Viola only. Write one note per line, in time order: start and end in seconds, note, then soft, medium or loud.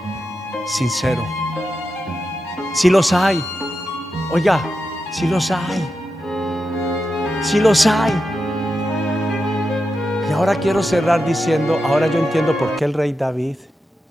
0.54 0.92 D#4 soft
1.56 1.94 D#4 soft
2.58 2.96 C#4 soft
3.60 3.99 C#4 soft
4.64 5.03 D#4 soft
5.68 6.07 C#4 soft
6.20 6.69 C4 soft
6.73 7.27 C4 soft
7.25 7.79 C#4 soft
7.80 8.35 C#4 soft
8.34 10.31 C4 soft
11.57 12.63 C#5 soft
12.61 12.79 C5 soft